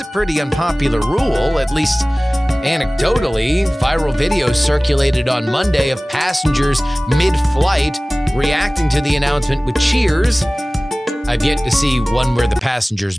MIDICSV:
0, 0, Header, 1, 6, 480
1, 0, Start_track
1, 0, Key_signature, 1, "minor"
1, 0, Tempo, 659341
1, 858, Time_signature, 4, 2, 24, 8
1, 9168, End_track
2, 0, Start_track
2, 0, Title_t, "Synth texture"
2, 0, Program_c, 0, 99
2, 0, Note_on_c, 0, 90, 86
2, 4711, Note_off_c, 0, 90, 0
2, 9168, End_track
3, 0, Start_track
3, 0, Title_t, "Flute"
3, 0, Program_c, 1, 73
3, 0, Note_on_c, 1, 79, 117
3, 351, Note_off_c, 1, 79, 0
3, 864, Note_on_c, 1, 76, 100
3, 1222, Note_on_c, 1, 80, 104
3, 1233, Note_off_c, 1, 76, 0
3, 1582, Note_on_c, 1, 78, 97
3, 1593, Note_off_c, 1, 80, 0
3, 1821, Note_on_c, 1, 76, 97
3, 1832, Note_off_c, 1, 78, 0
3, 2297, Note_off_c, 1, 76, 0
3, 2302, Note_on_c, 1, 76, 91
3, 2541, Note_on_c, 1, 75, 87
3, 2552, Note_off_c, 1, 76, 0
3, 2781, Note_on_c, 1, 74, 92
3, 2792, Note_off_c, 1, 75, 0
3, 4279, Note_off_c, 1, 74, 0
3, 4456, Note_on_c, 1, 78, 91
3, 4700, Note_on_c, 1, 86, 113
3, 4711, Note_off_c, 1, 78, 0
3, 4940, Note_on_c, 1, 83, 97
3, 4951, Note_off_c, 1, 86, 0
3, 5180, Note_on_c, 1, 81, 101
3, 5191, Note_off_c, 1, 83, 0
3, 5656, Note_off_c, 1, 81, 0
3, 5660, Note_on_c, 1, 79, 97
3, 5899, Note_on_c, 1, 78, 93
3, 5910, Note_off_c, 1, 79, 0
3, 6140, Note_on_c, 1, 79, 87
3, 6151, Note_off_c, 1, 78, 0
3, 6621, Note_on_c, 1, 81, 84
3, 6632, Note_off_c, 1, 79, 0
3, 7340, Note_off_c, 1, 81, 0
3, 7580, Note_on_c, 1, 79, 113
3, 8030, Note_off_c, 1, 79, 0
3, 8306, Note_on_c, 1, 79, 95
3, 8540, Note_on_c, 1, 85, 110
3, 8551, Note_off_c, 1, 79, 0
3, 8781, Note_on_c, 1, 82, 106
3, 8792, Note_off_c, 1, 85, 0
3, 9010, Note_off_c, 1, 82, 0
3, 9014, Note_on_c, 1, 80, 103
3, 9168, Note_off_c, 1, 80, 0
3, 9168, End_track
4, 0, Start_track
4, 0, Title_t, "Ukulele"
4, 0, Program_c, 2, 24
4, 259, Note_on_c, 2, 62, 70
4, 367, Note_off_c, 2, 62, 0
4, 379, Note_on_c, 2, 79, 76
4, 487, Note_off_c, 2, 79, 0
4, 499, Note_on_c, 2, 62, 78
4, 607, Note_off_c, 2, 62, 0
4, 619, Note_on_c, 2, 62, 93
4, 727, Note_off_c, 2, 62, 0
4, 739, Note_on_c, 2, 84, 100
4, 847, Note_off_c, 2, 84, 0
4, 860, Note_on_c, 2, 61, 86
4, 967, Note_off_c, 2, 61, 0
4, 978, Note_on_c, 2, 66, 97
4, 1086, Note_off_c, 2, 66, 0
4, 1097, Note_on_c, 2, 70, 67
4, 1166, Note_off_c, 2, 70, 0
4, 1457, Note_on_c, 2, 61, 66
4, 1566, Note_off_c, 2, 61, 0
4, 1576, Note_on_c, 2, 73, 65
4, 1685, Note_off_c, 2, 73, 0
4, 1696, Note_on_c, 2, 61, 76
4, 1805, Note_off_c, 2, 61, 0
4, 1814, Note_on_c, 2, 61, 104
4, 1924, Note_off_c, 2, 61, 0
4, 1934, Note_on_c, 2, 78, 96
4, 2044, Note_off_c, 2, 78, 0
4, 2053, Note_on_c, 2, 61, 70
4, 2164, Note_off_c, 2, 61, 0
4, 2173, Note_on_c, 2, 66, 86
4, 2284, Note_off_c, 2, 66, 0
4, 2293, Note_on_c, 2, 70, 79
4, 2364, Note_off_c, 2, 70, 0
4, 2654, Note_on_c, 2, 61, 82
4, 2764, Note_off_c, 2, 61, 0
4, 2775, Note_on_c, 2, 74, 84
4, 2885, Note_off_c, 2, 74, 0
4, 2894, Note_on_c, 2, 62, 74
4, 3005, Note_off_c, 2, 62, 0
4, 3014, Note_on_c, 2, 62, 91
4, 3124, Note_off_c, 2, 62, 0
4, 3136, Note_on_c, 2, 81, 91
4, 3245, Note_off_c, 2, 81, 0
4, 3257, Note_on_c, 2, 62, 83
4, 3366, Note_off_c, 2, 62, 0
4, 3377, Note_on_c, 2, 69, 96
4, 3486, Note_off_c, 2, 69, 0
4, 3498, Note_on_c, 2, 71, 63
4, 3567, Note_off_c, 2, 71, 0
4, 3860, Note_on_c, 2, 62, 70
4, 3967, Note_off_c, 2, 62, 0
4, 3981, Note_on_c, 2, 66, 89
4, 4088, Note_off_c, 2, 66, 0
4, 4101, Note_on_c, 2, 74, 71
4, 4208, Note_off_c, 2, 74, 0
4, 4221, Note_on_c, 2, 71, 74
4, 4328, Note_off_c, 2, 71, 0
4, 4340, Note_on_c, 2, 74, 73
4, 4448, Note_off_c, 2, 74, 0
4, 4461, Note_on_c, 2, 66, 75
4, 4568, Note_off_c, 2, 66, 0
4, 4700, Note_on_c, 2, 62, 99
4, 4808, Note_off_c, 2, 62, 0
4, 4821, Note_on_c, 2, 67, 76
4, 4934, Note_off_c, 2, 67, 0
4, 4940, Note_on_c, 2, 62, 73
4, 5167, Note_off_c, 2, 62, 0
4, 5181, Note_on_c, 2, 71, 80
4, 5288, Note_off_c, 2, 71, 0
4, 5300, Note_on_c, 2, 62, 71
4, 5527, Note_off_c, 2, 62, 0
4, 5541, Note_on_c, 2, 67, 94
4, 5648, Note_off_c, 2, 67, 0
4, 5661, Note_on_c, 2, 62, 77
4, 5888, Note_off_c, 2, 62, 0
4, 5901, Note_on_c, 2, 62, 96
4, 6008, Note_off_c, 2, 62, 0
4, 6021, Note_on_c, 2, 67, 65
4, 6134, Note_off_c, 2, 67, 0
4, 6141, Note_on_c, 2, 62, 83
4, 6368, Note_off_c, 2, 62, 0
4, 6383, Note_on_c, 2, 71, 69
4, 6489, Note_off_c, 2, 71, 0
4, 6501, Note_on_c, 2, 62, 84
4, 6620, Note_off_c, 2, 62, 0
4, 6742, Note_on_c, 2, 69, 102
4, 6848, Note_off_c, 2, 69, 0
4, 6862, Note_on_c, 2, 62, 73
4, 7089, Note_off_c, 2, 62, 0
4, 7102, Note_on_c, 2, 62, 91
4, 7208, Note_off_c, 2, 62, 0
4, 7222, Note_on_c, 2, 69, 68
4, 7335, Note_off_c, 2, 69, 0
4, 7344, Note_on_c, 2, 62, 72
4, 7569, Note_off_c, 2, 62, 0
4, 7583, Note_on_c, 2, 74, 83
4, 7689, Note_off_c, 2, 74, 0
4, 7702, Note_on_c, 2, 62, 80
4, 7928, Note_off_c, 2, 62, 0
4, 7941, Note_on_c, 2, 69, 95
4, 8048, Note_off_c, 2, 69, 0
4, 8061, Note_on_c, 2, 62, 80
4, 8288, Note_off_c, 2, 62, 0
4, 8299, Note_on_c, 2, 62, 97
4, 8407, Note_off_c, 2, 62, 0
4, 8418, Note_on_c, 2, 69, 78
4, 8532, Note_off_c, 2, 69, 0
4, 8540, Note_on_c, 2, 61, 84
4, 8768, Note_off_c, 2, 61, 0
4, 8781, Note_on_c, 2, 70, 75
4, 8888, Note_off_c, 2, 70, 0
4, 8900, Note_on_c, 2, 61, 66
4, 9127, Note_off_c, 2, 61, 0
4, 9142, Note_on_c, 2, 66, 91
4, 9168, Note_off_c, 2, 66, 0
4, 9168, End_track
5, 0, Start_track
5, 0, Title_t, "Sub bass"
5, 0, Program_c, 3, 38
5, 139, Note_on_c, 3, 26, 79
5, 221, Note_off_c, 3, 26, 0
5, 499, Note_on_c, 3, 28, 90
5, 799, Note_off_c, 3, 28, 0
5, 860, Note_on_c, 3, 28, 107
5, 1279, Note_off_c, 3, 28, 0
5, 1336, Note_on_c, 3, 34, 79
5, 1878, Note_off_c, 3, 34, 0
5, 2059, Note_on_c, 3, 28, 101
5, 2359, Note_off_c, 3, 28, 0
5, 2417, Note_on_c, 3, 28, 82
5, 2501, Note_off_c, 3, 28, 0
5, 2539, Note_on_c, 3, 34, 86
5, 2704, Note_off_c, 3, 34, 0
5, 2779, Note_on_c, 3, 28, 98
5, 3199, Note_off_c, 3, 28, 0
5, 3258, Note_on_c, 3, 35, 82
5, 3799, Note_off_c, 3, 35, 0
5, 4100, Note_on_c, 3, 35, 77
5, 4182, Note_off_c, 3, 35, 0
5, 4698, Note_on_c, 3, 28, 105
5, 5118, Note_off_c, 3, 28, 0
5, 5181, Note_on_c, 3, 35, 82
5, 5720, Note_off_c, 3, 35, 0
5, 5899, Note_on_c, 3, 28, 103
5, 6199, Note_off_c, 3, 28, 0
5, 6260, Note_on_c, 3, 26, 92
5, 6342, Note_off_c, 3, 26, 0
5, 6379, Note_on_c, 3, 33, 89
5, 6544, Note_off_c, 3, 33, 0
5, 6623, Note_on_c, 3, 28, 93
5, 7041, Note_off_c, 3, 28, 0
5, 7100, Note_on_c, 3, 35, 80
5, 7639, Note_off_c, 3, 35, 0
5, 7823, Note_on_c, 3, 26, 77
5, 7903, Note_off_c, 3, 26, 0
5, 8179, Note_on_c, 3, 28, 92
5, 8479, Note_off_c, 3, 28, 0
5, 8537, Note_on_c, 3, 28, 104
5, 8958, Note_off_c, 3, 28, 0
5, 9017, Note_on_c, 3, 34, 82
5, 9168, Note_off_c, 3, 34, 0
5, 9168, End_track
6, 0, Start_track
6, 0, Title_t, "Drums"
6, 22, Note_on_c, 9, 82, 30
6, 95, Note_off_c, 9, 82, 0
6, 263, Note_on_c, 9, 82, 57
6, 336, Note_off_c, 9, 82, 0
6, 379, Note_on_c, 9, 37, 97
6, 384, Note_on_c, 9, 36, 97
6, 384, Note_on_c, 9, 82, 55
6, 452, Note_off_c, 9, 37, 0
6, 457, Note_off_c, 9, 36, 0
6, 457, Note_off_c, 9, 82, 0
6, 503, Note_on_c, 9, 82, 30
6, 576, Note_off_c, 9, 82, 0
6, 743, Note_on_c, 9, 82, 61
6, 816, Note_off_c, 9, 82, 0
6, 860, Note_on_c, 9, 36, 94
6, 863, Note_on_c, 9, 82, 50
6, 933, Note_off_c, 9, 36, 0
6, 936, Note_off_c, 9, 82, 0
6, 983, Note_on_c, 9, 82, 29
6, 1056, Note_off_c, 9, 82, 0
6, 1222, Note_on_c, 9, 82, 60
6, 1295, Note_off_c, 9, 82, 0
6, 1336, Note_on_c, 9, 36, 88
6, 1344, Note_on_c, 9, 82, 51
6, 1409, Note_off_c, 9, 36, 0
6, 1416, Note_off_c, 9, 82, 0
6, 1463, Note_on_c, 9, 82, 30
6, 1536, Note_off_c, 9, 82, 0
6, 1703, Note_on_c, 9, 82, 60
6, 1776, Note_off_c, 9, 82, 0
6, 1813, Note_on_c, 9, 36, 93
6, 1822, Note_on_c, 9, 82, 54
6, 1886, Note_off_c, 9, 36, 0
6, 1895, Note_off_c, 9, 82, 0
6, 1943, Note_on_c, 9, 82, 27
6, 2016, Note_off_c, 9, 82, 0
6, 2182, Note_on_c, 9, 82, 56
6, 2255, Note_off_c, 9, 82, 0
6, 2299, Note_on_c, 9, 37, 96
6, 2301, Note_on_c, 9, 36, 92
6, 2304, Note_on_c, 9, 82, 54
6, 2372, Note_off_c, 9, 37, 0
6, 2373, Note_off_c, 9, 36, 0
6, 2377, Note_off_c, 9, 82, 0
6, 2423, Note_on_c, 9, 82, 28
6, 2496, Note_off_c, 9, 82, 0
6, 2664, Note_on_c, 9, 82, 64
6, 2736, Note_off_c, 9, 82, 0
6, 2779, Note_on_c, 9, 36, 98
6, 2784, Note_on_c, 9, 82, 49
6, 2852, Note_off_c, 9, 36, 0
6, 2856, Note_off_c, 9, 82, 0
6, 2904, Note_on_c, 9, 82, 31
6, 2976, Note_off_c, 9, 82, 0
6, 3143, Note_on_c, 9, 82, 64
6, 3216, Note_off_c, 9, 82, 0
6, 3256, Note_on_c, 9, 37, 100
6, 3258, Note_on_c, 9, 36, 92
6, 3261, Note_on_c, 9, 82, 52
6, 3329, Note_off_c, 9, 37, 0
6, 3331, Note_off_c, 9, 36, 0
6, 3334, Note_off_c, 9, 82, 0
6, 3384, Note_on_c, 9, 82, 31
6, 3457, Note_off_c, 9, 82, 0
6, 3624, Note_on_c, 9, 82, 63
6, 3697, Note_off_c, 9, 82, 0
6, 3738, Note_on_c, 9, 36, 95
6, 3744, Note_on_c, 9, 82, 52
6, 3810, Note_off_c, 9, 36, 0
6, 3817, Note_off_c, 9, 82, 0
6, 3864, Note_on_c, 9, 82, 30
6, 3937, Note_off_c, 9, 82, 0
6, 4103, Note_on_c, 9, 82, 59
6, 4176, Note_off_c, 9, 82, 0
6, 4213, Note_on_c, 9, 36, 102
6, 4220, Note_on_c, 9, 37, 97
6, 4225, Note_on_c, 9, 82, 50
6, 4286, Note_off_c, 9, 36, 0
6, 4292, Note_off_c, 9, 37, 0
6, 4297, Note_off_c, 9, 82, 0
6, 4345, Note_on_c, 9, 82, 29
6, 4418, Note_off_c, 9, 82, 0
6, 4461, Note_on_c, 9, 42, 57
6, 4519, Note_off_c, 9, 42, 0
6, 4519, Note_on_c, 9, 42, 67
6, 4580, Note_off_c, 9, 42, 0
6, 4580, Note_on_c, 9, 42, 71
6, 4640, Note_off_c, 9, 42, 0
6, 4640, Note_on_c, 9, 42, 75
6, 4697, Note_on_c, 9, 36, 112
6, 4703, Note_on_c, 9, 82, 49
6, 4712, Note_off_c, 9, 42, 0
6, 4770, Note_off_c, 9, 36, 0
6, 4776, Note_off_c, 9, 82, 0
6, 4825, Note_on_c, 9, 82, 33
6, 4897, Note_off_c, 9, 82, 0
6, 4938, Note_on_c, 9, 46, 85
6, 5011, Note_off_c, 9, 46, 0
6, 5064, Note_on_c, 9, 82, 65
6, 5137, Note_off_c, 9, 82, 0
6, 5180, Note_on_c, 9, 37, 103
6, 5185, Note_on_c, 9, 82, 54
6, 5253, Note_off_c, 9, 37, 0
6, 5258, Note_off_c, 9, 82, 0
6, 5307, Note_on_c, 9, 82, 34
6, 5380, Note_off_c, 9, 82, 0
6, 5420, Note_on_c, 9, 46, 90
6, 5421, Note_on_c, 9, 36, 62
6, 5493, Note_off_c, 9, 46, 0
6, 5494, Note_off_c, 9, 36, 0
6, 5540, Note_on_c, 9, 36, 92
6, 5547, Note_on_c, 9, 82, 61
6, 5613, Note_off_c, 9, 36, 0
6, 5620, Note_off_c, 9, 82, 0
6, 5667, Note_on_c, 9, 82, 58
6, 5740, Note_off_c, 9, 82, 0
6, 5787, Note_on_c, 9, 82, 32
6, 5860, Note_off_c, 9, 82, 0
6, 5899, Note_on_c, 9, 46, 86
6, 5972, Note_off_c, 9, 46, 0
6, 6021, Note_on_c, 9, 36, 104
6, 6026, Note_on_c, 9, 82, 60
6, 6094, Note_off_c, 9, 36, 0
6, 6098, Note_off_c, 9, 82, 0
6, 6142, Note_on_c, 9, 37, 112
6, 6147, Note_on_c, 9, 82, 58
6, 6214, Note_off_c, 9, 37, 0
6, 6220, Note_off_c, 9, 82, 0
6, 6267, Note_on_c, 9, 82, 31
6, 6340, Note_off_c, 9, 82, 0
6, 6382, Note_on_c, 9, 46, 98
6, 6455, Note_off_c, 9, 46, 0
6, 6510, Note_on_c, 9, 82, 69
6, 6583, Note_off_c, 9, 82, 0
6, 6622, Note_on_c, 9, 36, 121
6, 6627, Note_on_c, 9, 82, 51
6, 6695, Note_off_c, 9, 36, 0
6, 6700, Note_off_c, 9, 82, 0
6, 6748, Note_on_c, 9, 82, 34
6, 6820, Note_off_c, 9, 82, 0
6, 6862, Note_on_c, 9, 46, 94
6, 6934, Note_off_c, 9, 46, 0
6, 7102, Note_on_c, 9, 37, 106
6, 7107, Note_on_c, 9, 82, 68
6, 7175, Note_off_c, 9, 37, 0
6, 7180, Note_off_c, 9, 82, 0
6, 7227, Note_on_c, 9, 82, 34
6, 7299, Note_off_c, 9, 82, 0
6, 7340, Note_on_c, 9, 46, 84
6, 7342, Note_on_c, 9, 36, 67
6, 7413, Note_off_c, 9, 46, 0
6, 7415, Note_off_c, 9, 36, 0
6, 7457, Note_on_c, 9, 36, 106
6, 7463, Note_on_c, 9, 82, 70
6, 7530, Note_off_c, 9, 36, 0
6, 7536, Note_off_c, 9, 82, 0
6, 7582, Note_on_c, 9, 36, 100
6, 7584, Note_on_c, 9, 82, 56
6, 7655, Note_off_c, 9, 36, 0
6, 7657, Note_off_c, 9, 82, 0
6, 7704, Note_on_c, 9, 82, 34
6, 7777, Note_off_c, 9, 82, 0
6, 7821, Note_on_c, 9, 46, 94
6, 7823, Note_on_c, 9, 36, 63
6, 7893, Note_off_c, 9, 46, 0
6, 7896, Note_off_c, 9, 36, 0
6, 7947, Note_on_c, 9, 82, 64
6, 8020, Note_off_c, 9, 82, 0
6, 8061, Note_on_c, 9, 37, 105
6, 8066, Note_on_c, 9, 82, 56
6, 8134, Note_off_c, 9, 37, 0
6, 8139, Note_off_c, 9, 82, 0
6, 8188, Note_on_c, 9, 82, 35
6, 8261, Note_off_c, 9, 82, 0
6, 8301, Note_on_c, 9, 46, 97
6, 8374, Note_off_c, 9, 46, 0
6, 8427, Note_on_c, 9, 82, 66
6, 8499, Note_off_c, 9, 82, 0
6, 8537, Note_on_c, 9, 36, 123
6, 8546, Note_on_c, 9, 82, 50
6, 8609, Note_off_c, 9, 36, 0
6, 8619, Note_off_c, 9, 82, 0
6, 8667, Note_on_c, 9, 82, 34
6, 8740, Note_off_c, 9, 82, 0
6, 8782, Note_on_c, 9, 46, 85
6, 8855, Note_off_c, 9, 46, 0
6, 8905, Note_on_c, 9, 82, 70
6, 8977, Note_off_c, 9, 82, 0
6, 9019, Note_on_c, 9, 37, 100
6, 9024, Note_on_c, 9, 82, 55
6, 9091, Note_off_c, 9, 37, 0
6, 9096, Note_off_c, 9, 82, 0
6, 9144, Note_on_c, 9, 82, 36
6, 9168, Note_off_c, 9, 82, 0
6, 9168, End_track
0, 0, End_of_file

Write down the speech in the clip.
a pretty unpopular rule, at least anecdotally. Viral videos circulated on Monday of passengers mid flight reacting to the announcement with cheers. I've yet to see one where the passengers